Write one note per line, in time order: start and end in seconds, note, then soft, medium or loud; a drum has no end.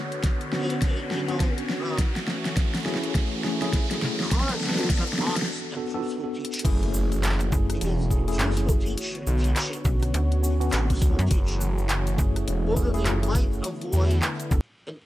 0.00 1.96 D3 medium
0.00 1.96 B3 medium
0.00 4.28 F#4 medium
0.00 1.95 C#5 medium
0.00 riser medium
0.12 closed hi-hat soft
0.23 kick loud
0.23 snare medium
0.23 closed hi-hat medium
0.41 closed hi-hat soft
0.53 1.08 B3 medium
0.53 1.08 C#4 medium
0.53 1.08 D4 medium
0.53 1.08 F#4 medium
0.53 snare medium
0.70 closed hi-hat medium
0.82 kick loud
0.82 snare medium
0.82 closed hi-hat medium
1.11 1.26 B3 medium
1.11 1.26 C#4 medium
1.11 1.26 D4 medium
1.11 1.26 F#4 medium
1.11 snare medium
1.28 1.52 B3 medium
1.28 1.52 C#4 medium
1.28 1.52 D4 medium
1.28 1.52 F#4 loud
1.28 closed hi-hat soft
1.40 kick loud
1.40 snare medium
1.40 closed hi-hat medium
1.58 1.97 B3 medium
1.58 1.97 C#4 medium
1.58 1.97 D4 medium
1.58 1.97 F#4 medium
1.58 closed hi-hat medium
1.69 snare medium
1.98 5.45 E3 medium
1.98 4.29 A3 medium
1.98 4.29 C#4 medium
1.98 kick loud
1.98 snare medium
1.98 closed hi-hat medium
2.16 snare medium
2.16 closed hi-hat soft
2.28 snare loud
2.45 snare medium
2.45 closed hi-hat soft
2.57 kick loud
2.57 snare medium
2.57 closed hi-hat medium
2.75 snare medium
2.75 closed hi-hat soft
2.77 closed hi-hat soft
2.80 closed hi-hat soft
2.83 3.41 A3 medium
2.83 3.41 C#4 medium
2.83 3.41 E4 medium
2.83 3.41 G#4 medium
2.83 snare loud
2.83 closed hi-hat soft
2.95 snare medium
3.03 closed hi-hat medium
3.15 kick loud
3.15 snare loud
3.15 closed hi-hat medium
3.44 3.59 A3 medium
3.44 3.59 C#4 medium
3.44 3.59 E4 medium
3.44 3.59 G#4 medium
3.44 snare medium
3.62 3.86 A3 medium
3.62 3.86 C#4 medium
3.62 3.86 E4 medium
3.62 3.86 G#4 loud
3.62 snare medium
3.62 closed hi-hat soft
3.73 kick loud
3.73 snare loud
3.73 closed hi-hat medium
3.91 4.30 A3 medium
3.91 4.30 C#4 medium
3.91 4.30 E4 medium
3.91 4.30 G#4 medium
3.91 snare medium
3.91 closed hi-hat medium
4.02 snare loud
4.20 snare medium
4.31 5.47 B3 medium
4.31 5.47 D4 medium
4.31 5.47 A4 medium
4.31 kick loud
4.31 snare loud
4.31 closed hi-hat medium
4.40 snare medium
4.49 snare medium
4.49 closed hi-hat soft
4.61 snare soft
4.64 snare medium
4.67 snare medium
4.69 snare medium
4.75 snare loud
4.78 snare medium
4.78 closed hi-hat soft
4.84 snare medium
4.90 kick loud
4.90 snare loud
4.90 closed hi-hat medium
4.98 snare medium
5.07 closed hi-hat soft
5.13 snare medium
5.19 5.74 B3 medium
5.19 5.74 D4 medium
5.19 5.74 F#4 medium
5.19 5.74 A4 medium
5.19 snare loud
5.28 snare loud
5.36 snare loud
5.36 closed hi-hat medium
5.42 snare loud
5.77 5.92 B3 medium
5.77 5.92 D4 medium
5.77 5.92 F#4 medium
5.77 5.92 A4 medium
5.94 6.18 B3 medium
5.94 6.18 D4 medium
5.94 6.18 F#4 medium
5.94 6.18 A4 loud
6.23 6.63 B3 medium
6.23 6.63 D4 medium
6.23 6.63 F#4 medium
6.23 6.63 A4 medium
6.45 closed hi-hat medium
6.54 closed hi-hat medium
6.59 closed hi-hat medium
6.64 7.50 F#1 loud
6.64 8.95 E3 medium
6.64 7.47 A3 loud
6.64 8.95 A3 medium
6.64 7.47 C#4 medium
6.64 7.47 E4 medium
6.64 13.60 F#4 medium
6.64 7.47 G#4 loud
6.64 13.60 C#5 medium
6.64 kick loud
6.64 closed hi-hat medium
6.64 crash loud
6.64 impact medium
6.64 cabasa medium
6.83 closed hi-hat soft
6.94 cabasa loud
7.12 closed hi-hat soft
7.12 cabasa soft
7.23 clap loud
7.23 closed hi-hat medium
7.23 cabasa medium
7.26 clap medium
7.29 clap medium
7.32 clap medium
7.32 clap soft
7.38 clap soft
7.38 closed hi-hat soft
7.38 cabasa soft
7.52 7.79 F#1 loud
7.52 8.08 A3 medium
7.52 8.08 C#4 medium
7.52 8.08 E4 medium
7.52 8.08 G#4 medium
7.52 kick loud
7.52 cabasa loud
7.70 cross-stick medium
7.70 closed hi-hat medium
7.70 cabasa soft
7.81 8.09 E1 loud
7.81 closed hi-hat medium
7.81 cabasa medium
8.10 8.38 E1 loud
8.10 8.25 A3 medium
8.10 8.25 C#4 medium
8.10 8.25 E4 medium
8.10 8.25 G#4 medium
8.10 kick medium
8.10 cabasa medium
8.28 8.52 A3 medium
8.28 8.52 C#4 medium
8.28 8.52 E4 medium
8.28 8.52 G#4 loud
8.28 closed hi-hat soft
8.28 cabasa soft
8.39 8.96 F#1 loud
8.39 clap loud
8.39 closed hi-hat medium
8.39 cabasa soft
8.57 8.96 A3 medium
8.57 8.96 C#4 medium
8.57 8.96 E4 medium
8.57 8.96 G#4 medium
8.57 closed hi-hat medium
8.57 cabasa soft
8.69 kick loud
8.69 cabasa medium
8.86 cabasa soft
8.98 11.29 D3 medium
8.98 11.29 B3 medium
8.98 closed hi-hat medium
8.98 cabasa medium
9.15 closed hi-hat soft
9.27 9.54 B1 loud
9.27 cabasa medium
9.44 closed hi-hat soft
9.44 cabasa soft
9.56 clap loud
9.56 closed hi-hat medium
9.56 cabasa medium
9.73 closed hi-hat soft
9.73 cabasa soft
9.85 10.12 B1 loud
9.85 10.40 B3 medium
9.85 10.40 C#4 medium
9.85 10.40 D4 medium
9.85 10.41 F#4 medium
9.85 kick loud
9.85 cabasa medium
10.02 cross-stick medium
10.02 closed hi-hat medium
10.02 cabasa soft
10.14 10.71 D2 loud
10.14 closed hi-hat medium
10.14 cabasa soft
10.32 closed hi-hat soft
10.43 10.58 B3 medium
10.43 10.58 C#4 medium
10.43 10.58 D4 medium
10.43 10.58 F#4 medium
10.43 cabasa medium
10.60 10.84 B3 medium
10.60 10.84 C#4 medium
10.60 10.84 D4 medium
10.60 10.85 F#4 loud
10.60 closed hi-hat soft
10.60 cabasa soft
10.72 11.00 A1 loud
10.72 clap loud
10.72 closed hi-hat medium
10.72 cabasa medium
10.89 11.29 B3 medium
10.89 11.29 C#4 medium
10.89 11.29 D4 medium
10.89 11.29 F#4 medium
10.89 kick medium
10.89 closed hi-hat medium
10.89 cabasa soft
11.02 11.16 D2 medium
11.02 kick loud
11.02 cabasa medium
11.19 11.29 F#2 loud
11.19 closed hi-hat soft
11.19 cabasa soft
11.31 12.16 F#1 loud
11.31 13.62 E3 medium
11.31 13.62 A3 medium
11.31 kick loud
11.31 closed hi-hat medium
11.31 cabasa medium
11.48 closed hi-hat soft
11.61 cabasa loud
11.78 cabasa soft
11.89 clap loud
11.89 closed hi-hat medium
11.89 cabasa medium
12.07 closed hi-hat soft
12.07 cabasa soft
12.18 12.46 F#1 loud
12.18 12.73 A3 medium
12.18 12.73 C#4 medium
12.18 12.73 E4 medium
12.18 12.73 G#4 medium
12.18 kick loud
12.18 cabasa loud
12.36 cross-stick medium
12.36 closed hi-hat medium
12.36 cabasa soft
12.47 12.75 E1 loud
12.47 closed hi-hat medium
12.47 cabasa medium
12.76 13.04 E1 loud
12.76 12.91 A3 medium
12.76 12.91 C#4 medium
12.76 12.91 E4 medium
12.76 12.91 G#4 medium
12.76 kick medium
12.76 cabasa medium
12.94 13.18 A3 medium
12.94 13.18 C#4 medium
12.94 13.18 E4 medium
12.94 13.18 G#4 loud
12.94 closed hi-hat soft
12.94 cabasa soft
13.06 13.62 F#1 loud
13.06 clap loud
13.06 closed hi-hat medium
13.06 cabasa medium
13.23 13.62 A3 medium
13.23 13.62 C#4 medium
13.23 13.62 E4 medium
13.23 13.62 G#4 medium
13.23 closed hi-hat medium
13.23 cabasa soft
13.35 kick loud
13.35 cabasa loud
13.53 cabasa soft
13.64 14.61 D3 medium
13.64 14.61 A3 medium
13.64 14.61 B3 medium
13.64 14.61 E4 medium
13.64 closed hi-hat medium
13.64 cabasa medium
13.81 closed hi-hat soft
13.93 14.20 E2 loud
13.93 cabasa medium
14.11 closed hi-hat soft
14.11 cabasa soft
14.22 clap loud
14.22 cabasa medium
14.40 closed hi-hat soft
14.40 cabasa soft
14.51 14.61 E1 loud
14.51 14.61 B3 medium
14.51 14.61 D4 medium
14.51 14.61 F#4 medium
14.51 14.61 A4 medium
14.51 kick loud
14.51 cabasa loud